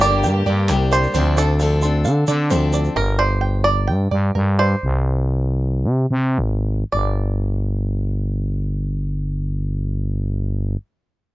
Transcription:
Already playing: fm bass G1, string section D3 A#3 G4, five-string banjo A#4 D5 G5
0.01 steel-string acoustic guitar G3 A#3 D4 G4, five-string banjo D5 A#5, shaker
0.24 fm bass G2, five-string banjo G5, shaker
0.46 fm bass G2, steel-string acoustic guitar G3 A#3 D4 G4, five-string banjo D5
0.69 fm bass C2, steel-string acoustic guitar G3 A#3 D4 G4, five-string banjo A#4, clap, shaker
0.91 five-string banjo C5 D5, shaker
1.03 shaker
1.14 fm bass D2, steel-string acoustic guitar D3 F3 C4 D4 A4, five-string banjo C5, shaker
1.37 steel-string acoustic guitar C4 D4 A4, five-string banjo A4 D5, shaker
1.60 steel-string acoustic guitar F3 C4 D4 A4, five-string banjo F5, shaker
1.82 steel-string acoustic guitar C4 D4 A4, five-string banjo C6, shaker
2.05 fm bass D3, five-string banjo F5, shaker
2.27 fm bass D3, steel-string acoustic guitar C4 D4 A4, five-string banjo D5, shaker
2.50 fm bass D2, steel-string acoustic guitar F3 C4 D4 A4, five-string banjo C5, shaker
2.73 five-string banjo D5, shaker
2.84 shaker
2.96 fm bass G1, five-string banjo A#4
3.19 five-string banjo C5 D5
3.41 five-string banjo G5
3.64 five-string banjo D5 A#5
3.87 fm bass G2, five-string banjo G5
4.11 fm bass G2, five-string banjo D5
4.35 fm bass G2, five-string banjo A#4
4.59 five-string banjo C5 D5
4.83 fm bass C2
5.85 fm bass C3
6.11 fm bass C3
6.38 fm bass G#1
6.92 fm bass G1, five-string banjo D5

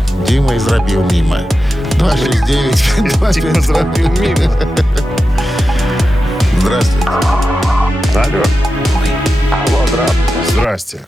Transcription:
Already playing: supersaw synth F#2 F#3 C#4 A4, riser
0.08 closed hi-hat
0.28 kick, closed hi-hat
0.48 closed hi-hat, low woodblock
0.69 kick, closed hi-hat
0.79 low woodblock
0.89 closed hi-hat
1.10 kick, closed hi-hat
1.50 supersaw synth C#2 C#3 E4 G#4, kick, closed hi-hat
1.71 closed hi-hat
1.91 kick, closed hi-hat
2.12 closed hi-hat, low woodblock
2.32 kick, closed hi-hat
2.42 low woodblock
2.53 closed hi-hat
2.73 kick, closed hi-hat
3.14 supersaw synth E2 E3 B3, kick, closed hi-hat
3.34 closed hi-hat
3.55 kick, closed hi-hat
3.75 closed hi-hat, low woodblock
3.95 kick, closed hi-hat
4.06 low woodblock
4.16 closed hi-hat
4.36 kick, closed hi-hat
4.77 supersaw synth B2 F#3 D4 B4, kick, closed hi-hat
4.97 closed hi-hat
5.18 kick, closed hi-hat
5.38 closed hi-hat, low woodblock
5.59 kick, closed hi-hat
5.69 low woodblock
5.79 closed hi-hat
5.99 kick, closed hi-hat
6.40 supersaw synth F#2 C#4 A4, kick, snare, closed hi-hat
6.61 closed hi-hat
6.81 kick, snare, closed hi-hat
7.01 closed hi-hat, low woodblock
7.22 kick, snare, closed hi-hat
7.32 low woodblock
7.42 closed hi-hat
7.63 kick, snare, closed hi-hat
8.04 supersaw synth C#2 C#3 E4 G#4, kick, snare, closed hi-hat
8.24 closed hi-hat
8.44 kick, snare, closed hi-hat
8.65 closed hi-hat, low woodblock
8.85 kick, snare, closed hi-hat
8.95 low woodblock
9.06 closed hi-hat
9.26 kick, snare, closed hi-hat
9.67 supersaw synth E2 E3 B3, kick, snare, closed hi-hat
9.87 snare, closed hi-hat
10.08 kick, snare, closed hi-hat
10.28 snare, closed hi-hat, low woodblock
10.48 kick, snare, closed hi-hat
10.59 low woodblock

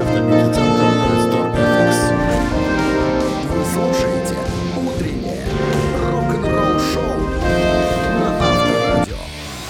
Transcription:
Already playing: trombone section F3 D#4
0.05 tuba A#2, euphonium D#4, trumpet section C5, concert bass drum, snare
0.30 french horn section F3 C4 D#4, woodwind section F4 D#5, trumpet section A4, snare
0.43 snare
0.55 tuba A#2, euphonium D4, trumpet section A4, concert bass drum, snare
0.80 french horn section F3 C4 D#4, woodwind section F4 D#5
1.04 tuba A#2, euphonium C4, concert bass drum, snare
1.29 french horn section F3 C4 D#4, woodwind section F4 D#5, snare
1.53 tuba A#2, trombone section F3 D4, euphonium D4, woodwind section F4 D5, trumpet section G4, concert bass drum, snare, crash
1.78 french horn section F3 A#3 D4
2.02 tuba F2, concert bass drum, snare
2.27 french horn section F3 A#3 D4, trumpet section F4, snare
2.39 snare
2.52 tuba D#2, trombone section G3 C4, euphonium D#4, woodwind section G4 C5, trumpet section C5, concert bass drum, snare
2.76 french horn section G3 C4, trumpet section A#4
3.01 tuba D#2, trumpet section A4, concert bass drum, snare
3.25 french horn section G3 C4, trumpet section G4, snare
3.49 tuba F2, trombone section F3 C4, euphonium C4, woodwind section F4 C5, trumpet section A4, concert bass drum, snare
3.74 french horn section F3 C4 F4
3.99 tuba C2, concert bass drum, snare
4.23 french horn section F3 C4 F4, snare
4.36 snare
4.48 tuba F2, concert bass drum, snare
4.72 french horn section F3 C4 F4
4.97 tuba C2, concert bass drum, snare
5.21 french horn section F3 C4 F4
5.45 tuba D2, trombone section F3 A#3, woodwind section F4 A#4, euphonium G4, trumpet section C5, concert bass drum, snare, crash
5.69 french horn section F3 A#3 F4
5.94 tuba D2, euphonium F4, concert bass drum, snare
6.18 french horn section F3 A#3 F4, trumpet section A#4, snare
6.31 snare
6.43 tuba D#2, trombone section D#3 C4, euphonium D#4, woodwind section G4 C5, trumpet section D#5, concert bass drum, snare
6.67 french horn section G3 C4 D#4
6.93 tuba D#2, euphonium G4, concert bass drum, snare
7.16 french horn section G3 C4 D#4, trumpet section C5, snare
7.41 tuba F2, trombone section A3, euphonium F4, woodwind section A4 D#5, trumpet section C5, concert bass drum, snare
7.65 french horn section F3 A3 D#4
7.91 tuba C2, concert bass drum, snare
8.15 french horn section F3 A3 D#4, trumpet section A4, snare
8.28 snare
8.40 tuba A#1, trombone section F3 A#3, woodwind section A#4 F5, trumpet section D5, concert bass drum, snare
8.64 french horn section F3 A#3 D4
8.89 tuba F2, euphonium D4, concert bass drum, snare

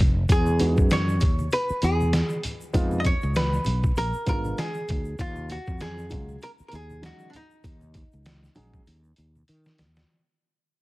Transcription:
0.00 fretless electric bass F1, kick
0.29 fretless electric bass E2, hollow-body jazz guitar G#4, kick, closed hi-hat, shaker
0.46 high conga, shaker
0.59 upright piano G#3 B3 D#4 F#4, closed hi-hat, high conga, low conga, shaker
0.77 fretless electric bass F#2, kick, shaker
0.90 hollow-body jazz guitar C#5, snare, closed hi-hat, shaker
1.09 shaker
1.20 fretless electric bass D#2, kick, closed hi-hat, low conga, shaker
1.39 high conga, shaker
1.51 hollow-body jazz guitar B4, closed hi-hat, shaker
1.69 muted fretless electric bass stroke, shaker
1.82 fretless electric bass E2, hollow-body jazz guitar G#4, closed hi-hat, shaker
2.01 high conga, shaker
2.13 snare, closed hi-hat, shaker
2.30 shaker
2.43 closed hi-hat, low conga, shaker
2.61 shaker
2.73 fretless electric bass F2, upright piano G#3 B3 D#4 F4, kick, closed hi-hat, shaker
2.91 high conga, shaker
3.00 hollow-body jazz guitar D#5
3.04 hollow-body jazz guitar C#5, kick, closed hi-hat, high conga, low conga, shaker
3.22 fretless electric bass C#2, shaker
3.35 hollow-body jazz guitar B4, snare, closed hi-hat, shaker
3.53 shaker
3.64 fretless electric bass B1, closed hi-hat, low conga, shaker
3.83 kick, high conga, shaker
3.96 fretless electric bass A#1, hollow-body jazz guitar A#4, closed hi-hat, shaker
4.13 muted fretless electric bass stroke, shaker
4.26 fretless electric bass G#1, upright piano G#3 B3 D4 F4, hollow-body jazz guitar A#4, kick, closed hi-hat, shaker
4.45 high conga, shaker
4.58 hollow-body jazz guitar G#4, snare, closed hi-hat, shaker
4.74 shaker
4.88 fretless electric bass D2, kick, closed hi-hat, low conga, shaker
5.05 shaker
5.19 fretless electric bass D#2, hollow-body jazz guitar F4, kick, closed hi-hat, shaker
5.36 high conga, shaker
5.49 hollow-body jazz guitar F#4, closed hi-hat, high conga, low conga, shaker
5.67 fretless electric bass F2, kick, shaker
5.79 hollow-body jazz guitar G#4, snare, closed hi-hat, shaker
5.98 shaker
6.10 fretless electric bass C#2, upright piano F#3 G#3 C#4 F4, kick, closed hi-hat, low conga, shaker
6.29 high conga, shaker
6.42 hollow-body jazz guitar A#4, closed hi-hat, shaker
6.59 muted fretless electric bass stroke, shaker
6.68 hollow-body jazz guitar A#4, closed hi-hat, shaker
6.73 fretless electric bass D#2, hollow-body jazz guitar G#4
6.90 high conga, shaker
7.02 upright piano F#3 G#3 C#4 D#4, hollow-body jazz guitar F#4, snare, closed hi-hat, shaker
7.19 shaker
7.30 hollow-body jazz guitar D4, closed hi-hat
7.34 hollow-body jazz guitar D#4, low conga, shaker
7.51 shaker
7.64 fretless electric bass D#2, kick, closed hi-hat, shaker
7.81 high conga, shaker
7.94 kick, closed hi-hat, high conga, low conga, shaker
8.12 fretless electric bass C#2, shaker
8.25 snare, closed hi-hat, high conga, shaker
8.43 snare, shaker
8.55 fretless electric bass A#1, upright piano F#3 G#3 C#4 G#4, closed hi-hat, low conga, shaker
8.74 kick, shaker
8.87 fretless electric bass D#2, closed hi-hat, shaker
9.04 shaker
9.16 fretless electric bass D#2, closed hi-hat, shaker
9.35 high conga, shaker
9.48 fretless electric bass D#3, closed hi-hat, shaker
9.64 snare, shaker
9.78 fretless electric bass D#2, snare, closed hi-hat, low conga, shaker
9.95 snare, shaker

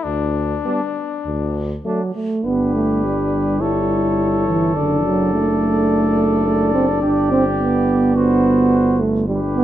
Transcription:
0.03 bass trombone D2, trumpet D4
0.65 trombone G3, french horn B3, flugelhorn D4
1.25 bass trombone D2
1.85 trombone F#3, french horn A3, flugelhorn D4
2.15 trombone A3
2.45 bass trombone G1, trombone B3, french horn D4, flugelhorn G4, trumpet B4
2.75 trombone A3
3.04 trombone G3
3.61 trombone G3, french horn E4, flugelhorn A4, trumpet C#5
4.48 trombone E3
4.76 bass trombone F#1, trombone D3, french horn D4, trumpet D5
5.05 trombone F#3
5.33 trombone A3
6.46 trombone A3
6.75 trombone C4
7.02 bass trombone G1, trombone D4, flugelhorn G4
7.31 trombone C4
7.60 trombone B3
8.16 trombone B3, flugelhorn F#4, trumpet C5
9.00 trombone A3
9.28 trombone G3, french horn D4, flugelhorn G4, trumpet B4
9.56 trombone B3

